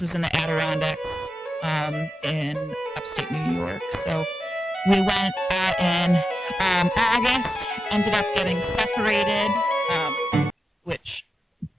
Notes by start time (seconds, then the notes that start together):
0.34 D5
0.66 C#5
0.98 B4
1.29 A4
1.45 C#5
1.60 D5
1.93 E5
2.23 D5
2.55 C#5
2.70 B4
2.86 A4
3.18 G4
3.33 F#4
3.49 A4
3.80 B4
3.97 C#5
4.12 D5
4.43 E5
4.75 F#5
5.36 C#5 A5
5.68 E5 G#5
5.83 D5
5.99 C#5 F#5
6.30 B4 E5
6.47 G#5
6.61 A4 A5
6.77 C#5
6.92 B4 B5
7.08 A4
7.23 A5
7.55 G#5
7.70 F#5
7.84 G#4 E5
8.16 D5
8.31 C#5
8.47 B4 E5
8.78 F#5
8.93 G#5
9.08 C#5 A5
9.40 D5 B5
9.56 E5
9.70 C#5 C#6
9.86 B4
10.02 A4
10.16 B4
10.32 D3 A4 F#5